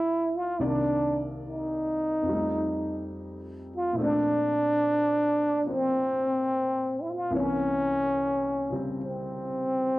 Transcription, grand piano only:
0.00 0.56 D2 soft
0.00 0.57 D3 soft
0.00 0.58 F3 soft
0.00 0.60 C4 soft
0.00 0.61 E5 soft
0.59 2.27 C2 soft
0.59 2.28 C3 soft
0.59 2.28 D#3 soft
0.59 2.28 A#3 soft
0.59 2.28 D5 soft
2.23 3.94 F2 soft
2.23 3.94 F3 soft
2.28 3.97 G3 soft
2.28 3.97 A3 soft
2.34 4.00 D#4 soft
3.93 7.30 A#2 soft
3.93 5.64 F3 soft
3.98 7.33 A3 soft
3.98 5.67 C4 soft
4.04 7.36 D4 medium
5.66 7.32 F3 soft
5.66 7.33 A#3 soft
5.66 7.34 C4 soft
7.31 9.98 C2 soft
7.31 9.98 C3 soft
7.31 9.98 E3 soft
7.31 9.98 A#3 soft
7.35 9.98 C#5 soft
8.70 9.98 C#3 soft
8.70 9.98 G3 soft
8.70 9.98 C4 soft

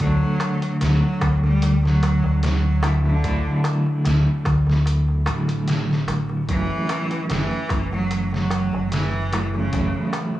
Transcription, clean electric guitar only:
0.00 2.79 D3 medium
0.00 2.80 A3 medium
0.00 2.81 D4 medium
0.00 2.80 F#4 medium
2.84 3.20 D3 medium
2.84 3.20 F#3 medium
2.84 3.20 A3 medium
2.84 3.21 E4 medium
3.23 5.22 D3 medium
3.23 5.22 F#3 medium
3.23 5.23 A3 medium
3.23 5.24 E4 medium
5.26 6.44 D3 medium
5.26 6.44 F#3 medium
5.26 6.45 A3 medium
5.26 6.45 E4 medium
6.47 9.27 E3 medium
6.47 9.28 F#3 medium
6.47 9.29 A3 medium
6.47 9.29 C#4 medium
9.32 9.69 E3 medium
9.32 9.69 F#3 medium
9.32 9.69 A3 medium
9.32 9.69 E4 medium
9.72 10.40 E3 medium
9.72 10.40 F#3 medium
9.72 10.40 A3 medium
9.72 10.40 E4 medium

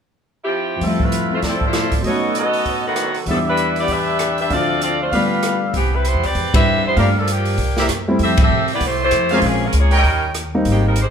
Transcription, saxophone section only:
0.44 0.82 F3 medium
0.44 0.82 C4 medium
0.44 0.81 E4 medium
0.44 0.82 G4 medium
0.86 1.02 F3 medium
0.86 1.02 C4 medium
0.86 1.02 E4 medium
0.86 1.02 A4 medium
1.04 1.33 A3 medium
1.04 1.33 E4 medium
1.04 1.33 F4 medium
1.04 1.33 B4 medium
1.35 1.40 A3 medium
1.35 1.40 E4 medium
1.35 1.40 F4 medium
1.35 1.40 C5 medium
1.47 1.63 F3 medium
1.47 1.63 C4 medium
1.47 1.63 E4 medium
1.47 1.63 A4 medium
1.65 1.94 A3 medium
1.65 1.95 E4 medium
1.65 1.94 F4 medium
1.65 1.94 C5 medium
2.07 2.34 B3 medium
2.07 2.35 F#4 medium
2.07 2.34 A4 medium
2.07 2.35 C#5 medium
2.38 2.83 B3 medium
2.38 2.83 F#4 medium
2.38 2.83 A4 medium
2.38 2.83 D#5 medium
2.87 3.17 D#3 medium
2.87 3.17 A3 medium
2.87 3.17 B3 medium
2.87 3.16 F#4 medium
3.30 3.38 F3 medium
3.30 3.38 B3 medium
3.30 3.39 D4 medium
3.30 3.38 A4 medium
3.49 3.76 G3 medium
3.49 3.76 D4 medium
3.49 3.76 E4 medium
3.49 3.76 B4 medium
3.80 3.91 B3 medium
3.80 3.91 E4 medium
3.80 3.91 G4 medium
3.80 3.91 D5 medium
3.92 4.39 D4 medium
3.92 4.39 G4 medium
3.92 4.39 B4 medium
3.92 4.39 E5 medium
4.40 4.51 D4 medium
4.40 4.51 G4 medium
4.40 4.51 B4 medium
4.40 4.51 E5 medium
4.53 4.81 C4 medium
4.53 4.81 F4 medium
4.53 4.81 A4 medium
4.53 4.81 D5 medium
4.82 4.99 C4 medium
4.82 4.99 F4 medium
4.82 4.99 A4 medium
4.82 4.99 D5 medium
5.02 5.13 A3 medium
5.02 5.12 D4 medium
5.02 5.12 F4 medium
5.02 5.13 C5 medium
5.14 5.59 G3 medium
5.14 5.59 D4 medium
5.14 5.59 F4 medium
5.14 5.59 B4 medium
5.75 5.92 E3 medium
5.75 5.92 B3 medium
5.75 5.92 C4 medium
5.75 5.92 G4 medium
5.95 6.06 G3 medium
5.95 6.06 C4 medium
5.95 6.06 E4 medium
5.95 6.06 B4 medium
6.07 6.24 G3 medium
6.07 6.24 B3 medium
6.07 6.24 E4 medium
6.07 6.24 C5 medium
6.25 6.54 C4 medium
6.25 6.54 G4 medium
6.25 6.55 B4 medium
6.25 6.55 D5 medium
6.55 6.83 C4 medium
6.55 6.83 G4 medium
6.55 6.83 B4 medium
6.55 6.83 E5 loud
6.87 6.97 G3 medium
6.87 6.97 B3 medium
6.87 6.98 E4 medium
6.87 6.97 C5 medium
6.98 7.15 G3 medium
6.98 7.15 D4 medium
6.98 7.15 F4 medium
6.98 7.15 A#4 medium
7.18 7.29 F3 medium
7.18 7.28 A#3 medium
7.18 7.29 D4 medium
7.18 7.28 A4 medium
7.31 7.60 F3 medium
7.31 7.91 A#3 medium
7.31 7.91 D4 medium
7.31 7.91 G4 medium
8.23 8.39 C4 medium
8.23 8.39 G4 medium
8.23 8.39 A4 medium
8.23 8.39 E5 medium
8.42 8.69 C4 medium
8.42 8.69 G4 medium
8.42 8.69 A4 medium
8.42 8.69 E5 medium
8.73 8.83 B3 medium
8.73 8.83 E4 medium
8.73 8.83 G4 medium
8.73 8.83 D5 medium
8.85 9.02 A3 medium
8.85 9.02 E4 medium
8.85 9.02 G4 medium
8.85 9.02 C5 medium
9.04 9.31 A3 medium
9.04 9.31 E4 medium
9.04 9.31 G4 medium
9.04 9.31 C5 loud
9.34 9.44 A3 medium
9.34 9.45 E4 medium
9.34 9.44 G4 medium
9.34 9.44 C5 medium
9.46 9.63 F3 medium
9.46 9.63 A#3 medium
9.46 9.63 C#4 medium
9.46 9.63 G#4 medium
9.66 9.76 G#3 medium
9.66 9.76 C#4 medium
9.66 9.76 F4 medium
9.66 9.76 A#4 medium
9.79 9.95 A#3 medium
9.79 9.95 F4 medium
9.79 9.95 G#4 medium
9.79 9.95 C#5 medium
9.96 10.23 G3 medium
9.96 10.23 C#4 medium
9.96 10.23 D#4 medium
9.96 10.23 A#4 medium
10.70 10.86 D#3 medium
10.70 10.85 G#3 medium
10.70 10.86 C4 medium
10.70 10.86 G4 medium
10.88 10.97 G3 medium
10.88 10.98 C4 medium
10.88 10.98 D#4 medium
10.88 10.98 A#4 medium
11.02 11.11 G#3 medium
11.02 11.11 D#4 medium
11.02 11.11 G4 medium
11.02 11.11 C5 medium

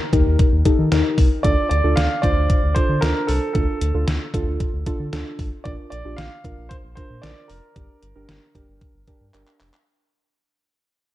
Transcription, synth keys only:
0.13 0.49 D#4 medium
0.13 0.49 G4 medium
0.13 0.49 A#4 loud
0.66 0.83 D#4 medium
0.66 0.83 G4 medium
0.66 0.83 A4 loud
0.92 1.28 D#4 medium
0.92 1.28 G4 medium
0.92 1.28 A#4 loud
1.44 1.71 D4 medium
1.44 1.71 F4 medium
1.44 1.71 A4 medium
1.84 2.11 D4 medium
1.84 2.11 F4 medium
1.84 2.11 A4 medium
2.23 2.59 D4 medium
2.23 2.59 F4 medium
2.23 2.59 C5 medium
2.76 2.94 D4 medium
2.76 2.94 F4 medium
2.76 2.94 A4 medium
3.02 3.38 D4 medium
3.02 3.38 F4 medium
3.02 3.38 A4 medium
3.55 3.82 D4 medium
3.55 3.82 F4 medium
3.55 3.82 A4 medium
3.94 4.21 D4 medium
3.94 4.21 F4 medium
3.94 4.21 A4 medium
4.34 4.70 D4 medium
4.34 4.70 F4 medium
4.34 4.70 A4 loud
4.87 5.05 D4 medium
4.87 5.05 F4 medium
4.87 5.05 A4 loud
5.13 5.49 D4 loud
5.13 5.49 F4 medium
5.13 5.49 A4 loud
5.66 5.92 D4 medium
5.66 5.92 F4 medium
5.66 5.92 A#4 medium
6.05 6.32 D4 medium
6.05 6.32 F4 medium
6.05 6.32 G4 medium
6.45 6.80 D4 medium
6.45 6.80 F4 medium
6.45 6.80 A#4 medium
6.97 7.15 D4 medium
6.97 7.15 F4 medium
6.97 7.15 A#4 medium
7.23 7.59 D4 medium
7.23 7.59 F4 medium
7.23 7.59 A#4 medium
7.76 8.03 D4 medium
7.76 8.03 G4 medium
7.76 8.03 A#4 medium
8.16 8.42 D4 medium
8.16 8.42 G4 medium
8.16 8.42 A#4 loud
8.55 8.91 D4 medium
8.55 8.91 G4 medium
8.55 8.91 A#4 loud
9.08 9.26 D4 medium
9.08 9.26 G4 medium
9.08 9.26 A#4 loud
9.34 9.70 D4 medium
9.34 9.70 G4 medium
9.34 9.70 A#4 loud

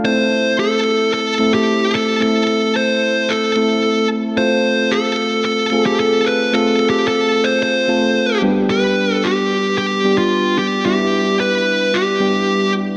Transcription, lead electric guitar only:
0.05 0.55 C5 medium
0.59 1.13 A4 medium
1.14 1.51 A4 medium
1.54 1.95 G4 medium
1.95 2.21 A4 medium
2.23 2.72 A4 medium
2.76 3.31 C5 medium
3.30 4.07 A4 medium
4.38 4.93 C5 loud
4.91 5.44 A4 medium
5.45 5.86 A4 medium
5.86 5.99 G4 medium
6.00 6.27 A4 medium
6.26 6.54 B4 medium
6.54 6.89 A4 medium
6.90 7.07 G4 medium
7.08 7.45 A4 medium
7.44 7.62 C5 medium
7.63 8.39 C5 medium
8.71 9.15 B4 loud
9.15 9.26 A4 loud
9.24 9.77 G4 medium
9.78 10.16 G4 medium
10.18 10.56 F4 medium
10.59 10.85 G4 medium
10.86 11.36 G4 medium
11.40 11.96 B4 medium
11.94 12.71 G4 medium

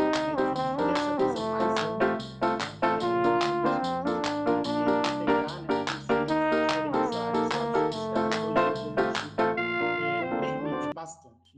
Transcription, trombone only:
0.00 0.38 D#4 loud
0.36 0.55 C4 loud
0.55 0.79 C4 loud
0.77 1.19 D4 loud
1.18 1.37 C4 medium
1.35 2.18 A3 loud
3.02 3.68 F4 loud
3.66 4.07 C4 loud
4.05 4.65 D4 medium
4.65 5.43 D4 loud
6.29 6.93 D#4 loud
6.92 7.11 C4 loud
7.10 7.50 A#3 loud
7.51 7.94 A#3 medium
7.93 9.16 A3 medium
9.57 10.23 F4 medium
10.21 10.64 C4 medium
10.62 10.92 D4 medium

